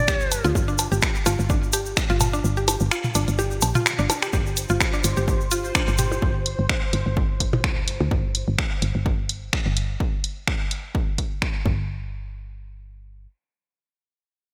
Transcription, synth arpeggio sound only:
0.08 G4
0.44 F4
0.68 D4
0.92 G4
1.26 F4
1.50 D4
1.73 G4
2.10 F4
2.33 D4
2.57 G4
2.92 F4
3.15 D4
3.39 G4
3.75 F4
3.99 D4
4.22 G4
4.33 G4
4.70 F4
4.94 D4
5.17 G4
5.52 F4
5.75 D4
5.99 G4

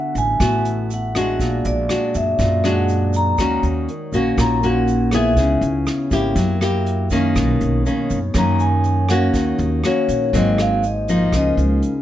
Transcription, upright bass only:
0.15 A1
0.40 A1
1.40 A#1
1.65 A#1
2.15 F#2
2.39 F#2
3.38 D#2
3.63 D#2
4.12 A#1
4.38 A#1
5.37 C#2
5.61 C#2
6.11 G#1
6.36 F#2
7.35 B1
7.61 B1
8.11 F#2
8.35 F#2
9.33 D#2
9.59 D#2
10.08 A#1
10.34 G#1
11.32 C#2
11.57 C#2

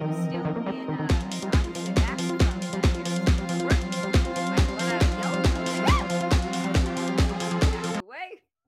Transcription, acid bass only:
0.01 D#3
0.12 F3
0.23 D#3
0.34 F3
0.45 D#3
0.55 A#3
0.66 G3
0.88 D#3
0.99 D#3
1.10 F3
1.21 G3
1.32 F3
1.42 G3
1.53 F3
1.64 F4
1.75 F3
1.86 G3
1.97 F3
2.08 G3
2.18 F3
2.29 F4
2.40 F3
2.51 G3
2.62 F3
2.73 G3
2.84 F3
2.95 F4
3.05 F3
3.16 G3
3.27 F3
3.38 G3
3.49 F3
3.60 F4
3.71 F3
3.82 G3
3.92 F3
4.03 G3
4.14 F3
4.25 F4
4.36 F3
4.47 G3
4.58 F3
4.68 G3
4.79 F3
4.90 F4
5.01 F3
5.12 G3
5.23 F3
5.34 G3
5.45 F3
5.55 F4
5.66 F3
5.77 G3
5.88 F3
5.99 G3
6.10 F3
6.21 F4
6.32 F3
6.42 G3
6.53 F3
6.64 G3
6.75 F3
6.86 F4
6.97 F3
7.08 G3
7.18 F3
7.29 G3
7.40 F3
7.51 F3
7.62 D#3
7.84 F3
7.95 G#3

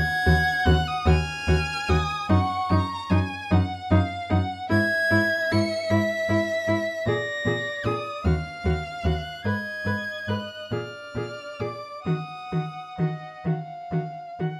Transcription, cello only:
0.27 D#2
0.66 D#2
1.06 D#2
1.48 D#2
1.89 D#2
2.30 F#2
2.71 F#2
3.11 F#2
3.51 F#2
3.91 F#2
4.31 F#2
4.71 G#2
5.11 G#2
5.52 G#2
5.91 G#2
6.29 G#2
6.68 G#2
7.06 A#2
7.46 A#2
7.85 A#2
8.25 D#2
8.65 D#2
9.04 D#2
9.45 G#2
9.85 G#2
10.28 G#2
10.71 A#2
11.15 A#2
11.60 A#2
12.06 D#3
12.52 D#3
12.99 D#3
13.45 D#3
13.91 D#3
14.40 D#3

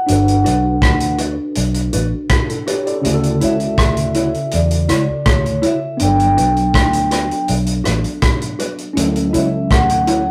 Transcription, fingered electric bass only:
0.09 G1
0.47 B1
0.82 D2
1.57 B1
1.94 A1
3.05 D2
3.43 C#2
3.79 D2
4.54 E2
4.90 C#2
5.26 D2
6.01 G1
6.39 B1
6.75 D2
7.49 B1
7.86 A1
8.97 D2
9.35 C#2
9.71 D2

